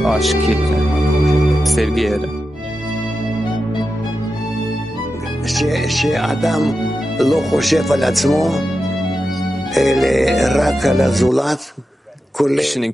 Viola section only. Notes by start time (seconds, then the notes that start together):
0.09 A3 F#4
0.71 A3 F#4
2.55 A3 C#4
4.94 G#3 D4
6.13 A3 C#4
9.68 F3 B3
10.85 F#3 A3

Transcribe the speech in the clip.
aşk yeri, sevgi yeri. Adam lo hoşef al atzmo kişinin